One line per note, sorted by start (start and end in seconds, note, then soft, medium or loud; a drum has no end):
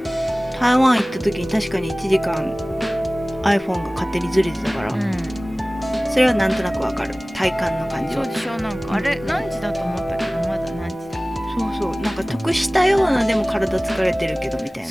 0.00 1.47 D4 medium
0.00 1.74 E4 medium
0.00 1.94 G4 medium
0.00 0.40 A4 loud
0.05 0.27 E1 loud
0.05 3.71 E3 medium
0.05 5.55 E4 medium
0.05 3.71 G4 medium
0.05 1.88 B4 medium
0.05 1.77 E5 loud
0.05 closed hi-hat medium
0.05 crash loud
0.28 0.84 E1 loud
0.28 1.86 A5 medium
0.28 closed hi-hat medium
0.52 closed hi-hat medium
0.74 closed hi-hat medium
0.86 closed hi-hat medium
0.97 snare loud
0.97 clap medium
0.97 closed hi-hat medium
1.20 1.43 E1 loud
1.20 closed hi-hat medium
1.32 closed hi-hat medium
1.44 1.88 E1 loud
1.44 closed hi-hat medium
1.49 closed hi-hat medium
1.55 closed hi-hat medium
1.61 closed hi-hat medium
1.67 closed hi-hat medium
1.90 2.56 E1 loud
1.90 3.73 A4 loud
1.90 3.28 G5 loud
1.90 closed hi-hat medium
2.13 2.59 E5 medium
2.36 4.21 D5 medium
2.36 closed hi-hat medium
2.59 2.70 E1 loud
2.59 2.82 E5 medium
2.59 closed hi-hat medium
2.71 3.04 E1 loud
2.82 4.54 E5 medium
2.82 snare loud
2.82 clap medium
2.82 closed hi-hat medium
3.05 3.41 E1 loud
3.05 closed hi-hat medium
3.28 4.84 G5 medium
3.28 closed hi-hat medium
3.40 3.51 E2 loud
3.51 closed hi-hat medium
3.74 3.96 A1 loud
3.74 7.40 A3 medium
3.74 7.40 C4 medium
3.74 5.19 A5 medium
3.74 closed hi-hat medium
3.97 4.86 A1 loud
3.97 5.55 B5 medium
3.97 closed hi-hat medium
4.21 closed hi-hat medium
4.44 closed hi-hat medium
4.55 closed hi-hat medium
4.66 snare loud
4.66 clap medium
4.66 closed hi-hat medium
4.90 5.12 A2 loud
4.90 closed hi-hat medium
5.01 closed hi-hat medium
5.13 5.49 A1 loud
5.13 closed hi-hat medium
5.19 closed hi-hat medium
5.24 closed hi-hat medium
5.30 closed hi-hat medium
5.36 closed hi-hat medium
5.47 5.58 G1 loud
5.59 6.25 A1 loud
5.59 7.42 D4 medium
5.59 7.04 A5 loud
5.59 closed hi-hat medium
5.82 6.28 E5 medium
5.82 open hi-hat medium
5.94 snare medium
6.05 7.90 D5 medium
6.05 closed hi-hat medium
6.28 6.39 A1 loud
6.28 6.51 E5 medium
6.28 closed hi-hat medium
6.40 6.73 A1 loud
6.40 closed hi-hat medium
6.51 7.43 E5 medium
6.51 snare loud
6.51 clap loud
6.51 closed hi-hat medium
6.59 closed hi-hat medium
6.67 closed hi-hat medium
6.74 7.19 A1 loud
6.74 closed hi-hat medium
6.82 closed hi-hat soft
6.90 closed hi-hat soft
6.97 8.53 G5 medium
6.97 closed hi-hat medium
7.05 closed hi-hat medium
7.13 closed hi-hat medium
7.20 closed hi-hat medium
7.28 closed hi-hat medium
7.36 closed hi-hat medium
7.44 7.66 E1 loud
7.44 11.09 E3 medium
7.44 14.77 E4 medium
7.44 11.09 G4 medium
7.44 11.09 B4 loud
7.44 9.16 E5 loud
7.44 7.87 A5 loud
7.44 closed hi-hat medium
7.66 8.22 E1 loud
7.66 9.24 A5 medium
7.66 closed hi-hat medium
7.90 8.33 G5 medium
7.90 closed hi-hat medium
8.13 closed hi-hat medium
8.24 closed hi-hat medium
8.36 snare loud
8.36 clap loud
8.36 closed hi-hat medium
8.59 8.81 E1 loud
8.59 closed hi-hat medium
8.71 closed hi-hat medium
8.82 9.26 E1 loud
8.82 closed hi-hat medium
8.88 closed hi-hat medium
8.94 closed hi-hat medium
8.99 closed hi-hat medium
9.05 closed hi-hat medium
9.28 9.95 E1 loud
9.28 9.71 E5 loud
9.28 10.66 G5 loud
9.28 closed hi-hat medium
9.51 9.97 E5 medium
9.74 11.59 D5 medium
9.74 10.18 G5 medium
9.74 closed hi-hat medium
9.97 10.08 E1 loud
9.97 10.20 E5 medium
9.97 closed hi-hat medium
10.09 10.42 E1 loud
10.20 11.93 E5 medium
10.20 10.64 E5 medium
10.20 snare loud
10.20 clap medium
10.20 closed hi-hat medium
10.43 10.80 E1 loud
10.43 closed hi-hat medium
10.67 12.22 G5 medium
10.67 closed hi-hat medium
10.78 10.89 E2 loud
10.90 closed hi-hat medium
11.13 11.35 A1 loud
11.13 14.77 A3 medium
11.13 14.77 C4 medium
11.13 11.56 A5 loud
11.13 12.58 A5 medium
11.13 closed hi-hat medium
11.36 12.25 A1 loud
11.36 12.93 B5 medium
11.36 closed hi-hat medium
11.59 12.02 G5 medium
11.59 closed hi-hat medium
11.82 closed hi-hat soft
11.94 closed hi-hat medium
12.05 snare loud
12.05 clap loud
12.05 closed hi-hat medium
12.28 12.50 A2 loud
12.28 closed hi-hat medium
12.40 closed hi-hat medium
12.51 12.87 A1 loud
12.51 closed hi-hat medium
12.57 closed hi-hat medium
12.63 closed hi-hat medium
12.68 closed hi-hat medium
12.74 closed hi-hat medium
12.86 12.97 G1 loud
12.97 13.64 A1 loud
12.97 13.41 E5 loud
12.97 14.42 A5 loud
12.97 closed hi-hat medium
13.20 13.66 E5 medium
13.20 open hi-hat medium
13.32 snare medium
13.44 14.09 D5 medium
13.44 14.77 D5 medium
13.44 closed hi-hat medium
13.67 13.78 A1 loud
13.67 13.89 E5 medium
13.67 closed hi-hat medium
13.78 14.11 A1 loud
13.78 closed hi-hat medium
13.90 14.77 E5 medium
13.90 snare loud
13.90 clap medium
13.90 closed hi-hat medium
13.97 closed hi-hat medium
14.05 closed hi-hat medium
14.13 14.57 A1 loud
14.13 14.77 C5 medium
14.13 closed hi-hat medium
14.21 closed hi-hat soft
14.28 closed hi-hat soft
14.36 14.77 G5 medium
14.36 closed hi-hat medium
14.44 closed hi-hat medium
14.51 closed hi-hat medium
14.59 closed hi-hat medium
14.67 closed hi-hat medium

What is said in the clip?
台湾行った時に確かに1時間 iPhone が勝手にずれてたから、うん。それはなんとなくわかる。体感の感じは。そうでしょなんか。あれうん何時だと思ったけどまだ何時だそうそう。なんか得したようなでも体疲れてるけどみたいな。